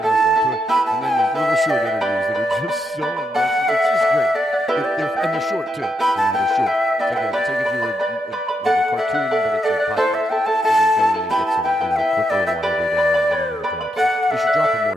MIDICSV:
0, 0, Header, 1, 3, 480
1, 0, Start_track
1, 0, Key_signature, 1, "minor"
1, 0, Tempo, 663717
1, 505, Time_signature, 2, 2, 24, 8
1, 10801, End_track
2, 0, Start_track
2, 0, Title_t, "Quena"
2, 0, Program_c, 0, 77
2, 31, Note_on_c, 0, 81, 101
2, 363, Note_off_c, 0, 81, 0
2, 502, Note_on_c, 0, 83, 107
2, 615, Note_off_c, 0, 83, 0
2, 624, Note_on_c, 0, 81, 80
2, 736, Note_off_c, 0, 81, 0
2, 746, Note_on_c, 0, 79, 88
2, 968, Note_off_c, 0, 79, 0
2, 983, Note_on_c, 0, 76, 102
2, 1228, Note_on_c, 0, 74, 92
2, 1239, Note_off_c, 0, 76, 0
2, 1353, Note_on_c, 0, 76, 78
2, 1363, Note_off_c, 0, 74, 0
2, 1469, Note_on_c, 0, 74, 82
2, 1480, Note_off_c, 0, 76, 0
2, 2187, Note_off_c, 0, 74, 0
2, 2423, Note_on_c, 0, 78, 99
2, 2665, Note_on_c, 0, 76, 96
2, 2676, Note_off_c, 0, 78, 0
2, 3149, Note_on_c, 0, 74, 90
2, 3160, Note_off_c, 0, 76, 0
2, 3387, Note_on_c, 0, 71, 79
2, 3398, Note_off_c, 0, 74, 0
2, 3503, Note_on_c, 0, 74, 73
2, 3514, Note_off_c, 0, 71, 0
2, 3741, Note_off_c, 0, 74, 0
2, 3746, Note_on_c, 0, 76, 86
2, 4080, Note_off_c, 0, 76, 0
2, 4344, Note_on_c, 0, 83, 99
2, 4456, Note_off_c, 0, 83, 0
2, 4464, Note_on_c, 0, 81, 90
2, 4576, Note_off_c, 0, 81, 0
2, 4583, Note_on_c, 0, 79, 85
2, 4823, Note_on_c, 0, 76, 98
2, 4833, Note_off_c, 0, 79, 0
2, 5063, Note_on_c, 0, 74, 86
2, 5074, Note_off_c, 0, 76, 0
2, 5154, Note_on_c, 0, 79, 65
2, 5165, Note_off_c, 0, 74, 0
2, 5187, Note_on_c, 0, 76, 77
2, 5198, Note_off_c, 0, 79, 0
2, 5297, Note_off_c, 0, 76, 0
2, 5302, Note_on_c, 0, 74, 90
2, 5994, Note_off_c, 0, 74, 0
2, 6254, Note_on_c, 0, 78, 91
2, 6482, Note_off_c, 0, 78, 0
2, 6486, Note_on_c, 0, 76, 92
2, 6968, Note_on_c, 0, 74, 90
2, 6979, Note_off_c, 0, 76, 0
2, 7205, Note_off_c, 0, 74, 0
2, 7210, Note_on_c, 0, 72, 89
2, 7334, Note_on_c, 0, 76, 75
2, 7345, Note_off_c, 0, 72, 0
2, 7445, Note_on_c, 0, 79, 80
2, 7456, Note_off_c, 0, 76, 0
2, 7565, Note_on_c, 0, 81, 92
2, 7576, Note_off_c, 0, 79, 0
2, 7686, Note_off_c, 0, 81, 0
2, 7690, Note_on_c, 0, 81, 118
2, 8032, Note_off_c, 0, 81, 0
2, 8173, Note_on_c, 0, 83, 91
2, 8287, Note_off_c, 0, 83, 0
2, 8292, Note_on_c, 0, 81, 81
2, 8407, Note_off_c, 0, 81, 0
2, 8411, Note_on_c, 0, 79, 82
2, 8594, Note_off_c, 0, 79, 0
2, 8611, Note_on_c, 0, 79, 68
2, 8654, Note_on_c, 0, 76, 99
2, 8665, Note_off_c, 0, 79, 0
2, 8894, Note_on_c, 0, 74, 97
2, 8905, Note_off_c, 0, 76, 0
2, 9011, Note_off_c, 0, 74, 0
2, 9015, Note_on_c, 0, 76, 81
2, 9059, Note_off_c, 0, 76, 0
2, 9147, Note_on_c, 0, 74, 90
2, 9839, Note_off_c, 0, 74, 0
2, 10113, Note_on_c, 0, 78, 110
2, 10290, Note_off_c, 0, 78, 0
2, 10290, Note_on_c, 0, 78, 75
2, 10347, Note_on_c, 0, 76, 101
2, 10358, Note_off_c, 0, 78, 0
2, 10801, Note_off_c, 0, 76, 0
2, 10801, End_track
3, 0, Start_track
3, 0, Title_t, "Charango"
3, 0, Program_c, 1, 24
3, 18, Note_on_c, 1, 76, 52
3, 22, Note_on_c, 1, 64, 70
3, 24, Note_on_c, 1, 69, 59
3, 31, Note_on_c, 1, 81, 62
3, 249, Note_off_c, 1, 76, 0
3, 250, Note_off_c, 1, 64, 0
3, 255, Note_off_c, 1, 69, 0
3, 256, Note_off_c, 1, 81, 0
3, 258, Note_on_c, 1, 64, 58
3, 258, Note_on_c, 1, 76, 58
3, 264, Note_on_c, 1, 69, 57
3, 265, Note_on_c, 1, 81, 58
3, 366, Note_off_c, 1, 81, 0
3, 370, Note_off_c, 1, 69, 0
3, 374, Note_off_c, 1, 64, 0
3, 375, Note_on_c, 1, 81, 59
3, 379, Note_on_c, 1, 69, 45
3, 381, Note_off_c, 1, 76, 0
3, 383, Note_on_c, 1, 64, 42
3, 492, Note_off_c, 1, 64, 0
3, 494, Note_on_c, 1, 67, 70
3, 497, Note_off_c, 1, 69, 0
3, 497, Note_off_c, 1, 81, 0
3, 498, Note_on_c, 1, 76, 80
3, 500, Note_on_c, 1, 64, 72
3, 500, Note_on_c, 1, 71, 81
3, 500, Note_on_c, 1, 79, 71
3, 722, Note_off_c, 1, 76, 0
3, 728, Note_off_c, 1, 64, 0
3, 731, Note_on_c, 1, 76, 55
3, 732, Note_off_c, 1, 71, 0
3, 735, Note_off_c, 1, 79, 0
3, 736, Note_on_c, 1, 64, 56
3, 739, Note_off_c, 1, 67, 0
3, 741, Note_on_c, 1, 71, 62
3, 744, Note_on_c, 1, 79, 61
3, 845, Note_off_c, 1, 79, 0
3, 851, Note_off_c, 1, 71, 0
3, 853, Note_off_c, 1, 64, 0
3, 854, Note_on_c, 1, 79, 56
3, 858, Note_off_c, 1, 76, 0
3, 859, Note_on_c, 1, 71, 55
3, 862, Note_on_c, 1, 64, 51
3, 967, Note_off_c, 1, 64, 0
3, 969, Note_off_c, 1, 71, 0
3, 972, Note_on_c, 1, 76, 56
3, 974, Note_off_c, 1, 79, 0
3, 976, Note_on_c, 1, 64, 65
3, 978, Note_on_c, 1, 71, 67
3, 983, Note_on_c, 1, 79, 64
3, 1205, Note_off_c, 1, 76, 0
3, 1212, Note_off_c, 1, 64, 0
3, 1212, Note_off_c, 1, 71, 0
3, 1213, Note_off_c, 1, 79, 0
3, 1214, Note_on_c, 1, 76, 53
3, 1220, Note_on_c, 1, 71, 56
3, 1221, Note_on_c, 1, 64, 61
3, 1222, Note_on_c, 1, 79, 57
3, 1329, Note_off_c, 1, 79, 0
3, 1332, Note_off_c, 1, 71, 0
3, 1337, Note_off_c, 1, 64, 0
3, 1337, Note_on_c, 1, 79, 51
3, 1339, Note_off_c, 1, 76, 0
3, 1340, Note_on_c, 1, 71, 53
3, 1346, Note_on_c, 1, 64, 47
3, 1446, Note_off_c, 1, 71, 0
3, 1447, Note_off_c, 1, 79, 0
3, 1451, Note_on_c, 1, 67, 74
3, 1452, Note_off_c, 1, 64, 0
3, 1454, Note_on_c, 1, 71, 84
3, 1455, Note_on_c, 1, 79, 83
3, 1457, Note_on_c, 1, 74, 78
3, 1457, Note_on_c, 1, 83, 82
3, 1687, Note_off_c, 1, 79, 0
3, 1690, Note_off_c, 1, 71, 0
3, 1692, Note_off_c, 1, 74, 0
3, 1694, Note_off_c, 1, 83, 0
3, 1696, Note_on_c, 1, 79, 57
3, 1698, Note_off_c, 1, 67, 0
3, 1698, Note_on_c, 1, 71, 60
3, 1701, Note_on_c, 1, 74, 56
3, 1703, Note_on_c, 1, 83, 65
3, 1804, Note_off_c, 1, 83, 0
3, 1811, Note_off_c, 1, 74, 0
3, 1813, Note_on_c, 1, 83, 59
3, 1815, Note_off_c, 1, 71, 0
3, 1819, Note_on_c, 1, 74, 58
3, 1820, Note_off_c, 1, 79, 0
3, 1824, Note_on_c, 1, 71, 42
3, 1935, Note_off_c, 1, 71, 0
3, 1936, Note_off_c, 1, 74, 0
3, 1938, Note_on_c, 1, 79, 58
3, 1939, Note_off_c, 1, 83, 0
3, 1944, Note_on_c, 1, 71, 55
3, 1945, Note_on_c, 1, 74, 60
3, 1948, Note_on_c, 1, 83, 61
3, 2170, Note_off_c, 1, 79, 0
3, 2173, Note_off_c, 1, 71, 0
3, 2177, Note_off_c, 1, 74, 0
3, 2178, Note_on_c, 1, 79, 62
3, 2180, Note_off_c, 1, 83, 0
3, 2182, Note_on_c, 1, 71, 71
3, 2186, Note_on_c, 1, 74, 74
3, 2188, Note_on_c, 1, 83, 73
3, 2281, Note_off_c, 1, 83, 0
3, 2290, Note_off_c, 1, 74, 0
3, 2290, Note_on_c, 1, 83, 50
3, 2296, Note_off_c, 1, 71, 0
3, 2299, Note_on_c, 1, 74, 47
3, 2301, Note_off_c, 1, 79, 0
3, 2304, Note_on_c, 1, 71, 45
3, 2416, Note_off_c, 1, 74, 0
3, 2417, Note_off_c, 1, 83, 0
3, 2419, Note_on_c, 1, 69, 79
3, 2424, Note_off_c, 1, 71, 0
3, 2426, Note_on_c, 1, 74, 84
3, 2426, Note_on_c, 1, 78, 86
3, 2653, Note_off_c, 1, 69, 0
3, 2656, Note_off_c, 1, 74, 0
3, 2662, Note_on_c, 1, 69, 49
3, 2664, Note_on_c, 1, 74, 61
3, 2665, Note_off_c, 1, 78, 0
3, 2673, Note_on_c, 1, 78, 63
3, 2772, Note_off_c, 1, 78, 0
3, 2780, Note_off_c, 1, 74, 0
3, 2781, Note_on_c, 1, 78, 54
3, 2783, Note_off_c, 1, 69, 0
3, 2789, Note_on_c, 1, 74, 48
3, 2894, Note_off_c, 1, 74, 0
3, 2897, Note_on_c, 1, 69, 59
3, 2899, Note_off_c, 1, 78, 0
3, 2907, Note_on_c, 1, 74, 60
3, 2907, Note_on_c, 1, 78, 65
3, 3132, Note_off_c, 1, 69, 0
3, 3137, Note_off_c, 1, 74, 0
3, 3141, Note_off_c, 1, 78, 0
3, 3141, Note_on_c, 1, 69, 56
3, 3146, Note_on_c, 1, 74, 58
3, 3150, Note_on_c, 1, 78, 61
3, 3262, Note_off_c, 1, 69, 0
3, 3265, Note_off_c, 1, 74, 0
3, 3265, Note_off_c, 1, 78, 0
3, 3274, Note_on_c, 1, 78, 55
3, 3282, Note_on_c, 1, 74, 48
3, 3385, Note_off_c, 1, 74, 0
3, 3386, Note_on_c, 1, 67, 84
3, 3387, Note_on_c, 1, 76, 77
3, 3388, Note_on_c, 1, 71, 77
3, 3389, Note_off_c, 1, 78, 0
3, 3389, Note_on_c, 1, 64, 89
3, 3392, Note_on_c, 1, 79, 80
3, 3612, Note_off_c, 1, 76, 0
3, 3617, Note_off_c, 1, 64, 0
3, 3618, Note_off_c, 1, 79, 0
3, 3620, Note_off_c, 1, 71, 0
3, 3621, Note_on_c, 1, 76, 54
3, 3625, Note_off_c, 1, 67, 0
3, 3625, Note_on_c, 1, 64, 47
3, 3627, Note_on_c, 1, 79, 62
3, 3628, Note_on_c, 1, 71, 64
3, 3726, Note_off_c, 1, 79, 0
3, 3734, Note_off_c, 1, 71, 0
3, 3734, Note_on_c, 1, 79, 57
3, 3738, Note_off_c, 1, 64, 0
3, 3742, Note_off_c, 1, 76, 0
3, 3743, Note_on_c, 1, 71, 55
3, 3747, Note_on_c, 1, 64, 46
3, 3848, Note_off_c, 1, 64, 0
3, 3851, Note_off_c, 1, 71, 0
3, 3851, Note_on_c, 1, 76, 60
3, 3855, Note_off_c, 1, 79, 0
3, 3857, Note_on_c, 1, 64, 58
3, 3860, Note_on_c, 1, 71, 58
3, 3864, Note_on_c, 1, 79, 61
3, 4085, Note_off_c, 1, 76, 0
3, 4088, Note_off_c, 1, 64, 0
3, 4092, Note_off_c, 1, 71, 0
3, 4093, Note_on_c, 1, 76, 55
3, 4096, Note_off_c, 1, 79, 0
3, 4096, Note_on_c, 1, 64, 60
3, 4101, Note_on_c, 1, 71, 63
3, 4105, Note_on_c, 1, 79, 58
3, 4200, Note_off_c, 1, 79, 0
3, 4209, Note_off_c, 1, 71, 0
3, 4209, Note_on_c, 1, 79, 65
3, 4214, Note_off_c, 1, 64, 0
3, 4218, Note_on_c, 1, 71, 53
3, 4219, Note_off_c, 1, 76, 0
3, 4223, Note_on_c, 1, 64, 50
3, 4330, Note_off_c, 1, 64, 0
3, 4330, Note_off_c, 1, 71, 0
3, 4331, Note_on_c, 1, 67, 72
3, 4333, Note_off_c, 1, 79, 0
3, 4337, Note_on_c, 1, 76, 80
3, 4338, Note_on_c, 1, 64, 76
3, 4339, Note_on_c, 1, 71, 76
3, 4342, Note_on_c, 1, 79, 91
3, 4571, Note_off_c, 1, 76, 0
3, 4574, Note_off_c, 1, 64, 0
3, 4578, Note_off_c, 1, 67, 0
3, 4578, Note_off_c, 1, 71, 0
3, 4580, Note_on_c, 1, 76, 51
3, 4581, Note_off_c, 1, 79, 0
3, 4583, Note_on_c, 1, 64, 64
3, 4587, Note_on_c, 1, 71, 58
3, 4590, Note_on_c, 1, 79, 69
3, 4689, Note_off_c, 1, 79, 0
3, 4695, Note_off_c, 1, 71, 0
3, 4698, Note_off_c, 1, 64, 0
3, 4698, Note_on_c, 1, 79, 51
3, 4702, Note_off_c, 1, 76, 0
3, 4703, Note_on_c, 1, 71, 54
3, 4707, Note_on_c, 1, 64, 49
3, 4811, Note_off_c, 1, 64, 0
3, 4811, Note_off_c, 1, 71, 0
3, 4816, Note_on_c, 1, 76, 60
3, 4819, Note_off_c, 1, 79, 0
3, 4820, Note_on_c, 1, 64, 60
3, 4820, Note_on_c, 1, 71, 58
3, 4828, Note_on_c, 1, 79, 72
3, 5048, Note_off_c, 1, 76, 0
3, 5050, Note_off_c, 1, 64, 0
3, 5055, Note_off_c, 1, 71, 0
3, 5056, Note_on_c, 1, 76, 55
3, 5058, Note_on_c, 1, 64, 60
3, 5059, Note_off_c, 1, 79, 0
3, 5064, Note_on_c, 1, 71, 59
3, 5068, Note_on_c, 1, 79, 59
3, 5168, Note_off_c, 1, 79, 0
3, 5170, Note_off_c, 1, 71, 0
3, 5177, Note_off_c, 1, 64, 0
3, 5177, Note_on_c, 1, 79, 50
3, 5178, Note_on_c, 1, 71, 51
3, 5180, Note_off_c, 1, 76, 0
3, 5186, Note_on_c, 1, 64, 47
3, 5292, Note_off_c, 1, 79, 0
3, 5294, Note_off_c, 1, 71, 0
3, 5300, Note_off_c, 1, 64, 0
3, 5301, Note_on_c, 1, 67, 75
3, 5301, Note_on_c, 1, 79, 73
3, 5303, Note_on_c, 1, 71, 82
3, 5306, Note_on_c, 1, 74, 79
3, 5306, Note_on_c, 1, 83, 81
3, 5524, Note_off_c, 1, 79, 0
3, 5528, Note_off_c, 1, 71, 0
3, 5532, Note_off_c, 1, 74, 0
3, 5532, Note_off_c, 1, 83, 0
3, 5533, Note_on_c, 1, 79, 57
3, 5536, Note_on_c, 1, 71, 56
3, 5540, Note_on_c, 1, 74, 53
3, 5540, Note_on_c, 1, 83, 56
3, 5543, Note_off_c, 1, 67, 0
3, 5649, Note_off_c, 1, 83, 0
3, 5655, Note_off_c, 1, 74, 0
3, 5658, Note_on_c, 1, 83, 55
3, 5659, Note_off_c, 1, 79, 0
3, 5660, Note_off_c, 1, 71, 0
3, 5664, Note_on_c, 1, 74, 53
3, 5668, Note_on_c, 1, 71, 53
3, 5776, Note_off_c, 1, 71, 0
3, 5781, Note_off_c, 1, 74, 0
3, 5781, Note_off_c, 1, 83, 0
3, 5782, Note_on_c, 1, 79, 56
3, 5785, Note_on_c, 1, 71, 57
3, 5790, Note_on_c, 1, 74, 67
3, 5791, Note_on_c, 1, 83, 64
3, 6007, Note_off_c, 1, 79, 0
3, 6012, Note_off_c, 1, 74, 0
3, 6013, Note_off_c, 1, 71, 0
3, 6015, Note_off_c, 1, 83, 0
3, 6016, Note_on_c, 1, 79, 57
3, 6020, Note_on_c, 1, 74, 64
3, 6021, Note_on_c, 1, 71, 63
3, 6024, Note_on_c, 1, 83, 67
3, 6127, Note_off_c, 1, 83, 0
3, 6135, Note_off_c, 1, 74, 0
3, 6136, Note_on_c, 1, 83, 59
3, 6139, Note_off_c, 1, 71, 0
3, 6140, Note_off_c, 1, 79, 0
3, 6143, Note_on_c, 1, 74, 49
3, 6148, Note_on_c, 1, 71, 45
3, 6254, Note_off_c, 1, 74, 0
3, 6258, Note_on_c, 1, 69, 76
3, 6260, Note_off_c, 1, 83, 0
3, 6262, Note_on_c, 1, 74, 78
3, 6264, Note_on_c, 1, 78, 87
3, 6266, Note_off_c, 1, 71, 0
3, 6484, Note_off_c, 1, 69, 0
3, 6491, Note_off_c, 1, 74, 0
3, 6493, Note_on_c, 1, 69, 53
3, 6494, Note_off_c, 1, 78, 0
3, 6500, Note_on_c, 1, 74, 59
3, 6502, Note_on_c, 1, 78, 68
3, 6603, Note_off_c, 1, 78, 0
3, 6612, Note_on_c, 1, 78, 57
3, 6615, Note_off_c, 1, 74, 0
3, 6619, Note_off_c, 1, 69, 0
3, 6623, Note_on_c, 1, 74, 46
3, 6726, Note_off_c, 1, 74, 0
3, 6732, Note_off_c, 1, 78, 0
3, 6734, Note_on_c, 1, 69, 64
3, 6735, Note_on_c, 1, 74, 66
3, 6741, Note_on_c, 1, 78, 58
3, 6965, Note_off_c, 1, 69, 0
3, 6965, Note_off_c, 1, 74, 0
3, 6973, Note_off_c, 1, 78, 0
3, 6973, Note_on_c, 1, 74, 58
3, 6974, Note_on_c, 1, 69, 64
3, 6982, Note_on_c, 1, 78, 67
3, 7077, Note_off_c, 1, 78, 0
3, 7085, Note_on_c, 1, 78, 52
3, 7091, Note_off_c, 1, 74, 0
3, 7097, Note_off_c, 1, 69, 0
3, 7100, Note_on_c, 1, 74, 49
3, 7206, Note_on_c, 1, 72, 74
3, 7208, Note_off_c, 1, 74, 0
3, 7209, Note_on_c, 1, 76, 85
3, 7210, Note_on_c, 1, 64, 84
3, 7211, Note_on_c, 1, 69, 89
3, 7213, Note_off_c, 1, 78, 0
3, 7216, Note_on_c, 1, 81, 91
3, 7444, Note_off_c, 1, 76, 0
3, 7448, Note_off_c, 1, 64, 0
3, 7452, Note_off_c, 1, 69, 0
3, 7453, Note_on_c, 1, 76, 57
3, 7454, Note_off_c, 1, 81, 0
3, 7456, Note_off_c, 1, 72, 0
3, 7456, Note_on_c, 1, 64, 55
3, 7461, Note_on_c, 1, 69, 55
3, 7463, Note_on_c, 1, 81, 58
3, 7559, Note_off_c, 1, 81, 0
3, 7566, Note_off_c, 1, 69, 0
3, 7568, Note_on_c, 1, 81, 59
3, 7569, Note_off_c, 1, 64, 0
3, 7574, Note_on_c, 1, 69, 51
3, 7578, Note_on_c, 1, 64, 54
3, 7579, Note_off_c, 1, 76, 0
3, 7689, Note_off_c, 1, 64, 0
3, 7691, Note_off_c, 1, 69, 0
3, 7694, Note_off_c, 1, 81, 0
3, 7695, Note_on_c, 1, 76, 61
3, 7698, Note_on_c, 1, 64, 61
3, 7700, Note_on_c, 1, 69, 58
3, 7702, Note_on_c, 1, 81, 68
3, 7929, Note_off_c, 1, 76, 0
3, 7937, Note_off_c, 1, 64, 0
3, 7938, Note_off_c, 1, 69, 0
3, 7938, Note_on_c, 1, 76, 53
3, 7939, Note_off_c, 1, 81, 0
3, 7945, Note_on_c, 1, 64, 55
3, 7947, Note_on_c, 1, 69, 63
3, 7947, Note_on_c, 1, 81, 59
3, 8048, Note_off_c, 1, 81, 0
3, 8053, Note_off_c, 1, 69, 0
3, 8057, Note_on_c, 1, 81, 58
3, 8061, Note_off_c, 1, 64, 0
3, 8061, Note_on_c, 1, 69, 54
3, 8062, Note_off_c, 1, 76, 0
3, 8070, Note_on_c, 1, 64, 48
3, 8169, Note_off_c, 1, 64, 0
3, 8174, Note_on_c, 1, 67, 71
3, 8175, Note_off_c, 1, 69, 0
3, 8177, Note_on_c, 1, 64, 84
3, 8177, Note_on_c, 1, 76, 66
3, 8178, Note_off_c, 1, 81, 0
3, 8178, Note_on_c, 1, 71, 81
3, 8181, Note_on_c, 1, 79, 81
3, 8408, Note_off_c, 1, 76, 0
3, 8415, Note_off_c, 1, 64, 0
3, 8415, Note_off_c, 1, 71, 0
3, 8416, Note_on_c, 1, 76, 50
3, 8420, Note_off_c, 1, 67, 0
3, 8420, Note_off_c, 1, 79, 0
3, 8423, Note_on_c, 1, 64, 51
3, 8423, Note_on_c, 1, 71, 63
3, 8429, Note_on_c, 1, 79, 60
3, 8530, Note_off_c, 1, 79, 0
3, 8533, Note_off_c, 1, 71, 0
3, 8538, Note_on_c, 1, 79, 55
3, 8539, Note_off_c, 1, 64, 0
3, 8541, Note_off_c, 1, 76, 0
3, 8542, Note_on_c, 1, 71, 53
3, 8547, Note_on_c, 1, 64, 44
3, 8657, Note_off_c, 1, 64, 0
3, 8659, Note_off_c, 1, 71, 0
3, 8662, Note_off_c, 1, 79, 0
3, 8663, Note_on_c, 1, 76, 54
3, 8666, Note_on_c, 1, 64, 61
3, 8668, Note_on_c, 1, 71, 65
3, 8674, Note_on_c, 1, 79, 69
3, 8891, Note_off_c, 1, 76, 0
3, 8893, Note_off_c, 1, 64, 0
3, 8898, Note_off_c, 1, 71, 0
3, 8899, Note_on_c, 1, 76, 55
3, 8901, Note_off_c, 1, 79, 0
3, 8902, Note_on_c, 1, 64, 53
3, 8906, Note_on_c, 1, 71, 60
3, 8909, Note_on_c, 1, 79, 59
3, 9007, Note_off_c, 1, 79, 0
3, 9014, Note_off_c, 1, 71, 0
3, 9016, Note_on_c, 1, 79, 53
3, 9020, Note_off_c, 1, 64, 0
3, 9022, Note_on_c, 1, 71, 44
3, 9023, Note_off_c, 1, 76, 0
3, 9029, Note_on_c, 1, 64, 47
3, 9124, Note_off_c, 1, 79, 0
3, 9127, Note_off_c, 1, 71, 0
3, 9131, Note_on_c, 1, 67, 78
3, 9133, Note_off_c, 1, 64, 0
3, 9133, Note_on_c, 1, 79, 74
3, 9136, Note_on_c, 1, 71, 76
3, 9137, Note_on_c, 1, 74, 95
3, 9137, Note_on_c, 1, 83, 87
3, 9370, Note_off_c, 1, 79, 0
3, 9375, Note_off_c, 1, 71, 0
3, 9377, Note_off_c, 1, 74, 0
3, 9379, Note_off_c, 1, 67, 0
3, 9379, Note_on_c, 1, 79, 58
3, 9382, Note_off_c, 1, 83, 0
3, 9383, Note_on_c, 1, 71, 63
3, 9385, Note_on_c, 1, 74, 53
3, 9390, Note_on_c, 1, 83, 58
3, 9494, Note_off_c, 1, 83, 0
3, 9503, Note_off_c, 1, 71, 0
3, 9503, Note_off_c, 1, 74, 0
3, 9503, Note_off_c, 1, 79, 0
3, 9503, Note_on_c, 1, 83, 55
3, 9511, Note_on_c, 1, 74, 55
3, 9512, Note_on_c, 1, 71, 46
3, 9618, Note_off_c, 1, 71, 0
3, 9622, Note_off_c, 1, 74, 0
3, 9624, Note_on_c, 1, 79, 61
3, 9625, Note_off_c, 1, 83, 0
3, 9627, Note_on_c, 1, 71, 60
3, 9631, Note_on_c, 1, 74, 59
3, 9635, Note_on_c, 1, 83, 62
3, 9852, Note_off_c, 1, 79, 0
3, 9853, Note_off_c, 1, 71, 0
3, 9856, Note_off_c, 1, 74, 0
3, 9859, Note_off_c, 1, 83, 0
3, 9861, Note_on_c, 1, 71, 66
3, 9861, Note_on_c, 1, 79, 58
3, 9864, Note_on_c, 1, 74, 65
3, 9868, Note_on_c, 1, 83, 69
3, 9976, Note_off_c, 1, 83, 0
3, 9977, Note_off_c, 1, 74, 0
3, 9985, Note_off_c, 1, 71, 0
3, 9985, Note_off_c, 1, 79, 0
3, 9985, Note_on_c, 1, 83, 61
3, 9986, Note_on_c, 1, 74, 48
3, 9993, Note_on_c, 1, 71, 53
3, 10093, Note_off_c, 1, 74, 0
3, 10097, Note_on_c, 1, 69, 78
3, 10102, Note_on_c, 1, 74, 69
3, 10103, Note_off_c, 1, 83, 0
3, 10105, Note_on_c, 1, 78, 83
3, 10111, Note_off_c, 1, 71, 0
3, 10340, Note_off_c, 1, 69, 0
3, 10343, Note_off_c, 1, 74, 0
3, 10345, Note_off_c, 1, 78, 0
3, 10348, Note_on_c, 1, 69, 50
3, 10352, Note_on_c, 1, 74, 54
3, 10354, Note_on_c, 1, 78, 63
3, 10452, Note_off_c, 1, 78, 0
3, 10461, Note_on_c, 1, 78, 61
3, 10467, Note_off_c, 1, 74, 0
3, 10469, Note_off_c, 1, 69, 0
3, 10476, Note_on_c, 1, 74, 49
3, 10582, Note_off_c, 1, 74, 0
3, 10585, Note_off_c, 1, 78, 0
3, 10585, Note_on_c, 1, 69, 62
3, 10591, Note_on_c, 1, 74, 67
3, 10595, Note_on_c, 1, 78, 65
3, 10801, Note_off_c, 1, 69, 0
3, 10801, Note_off_c, 1, 74, 0
3, 10801, Note_off_c, 1, 78, 0
3, 10801, End_track
0, 0, End_of_file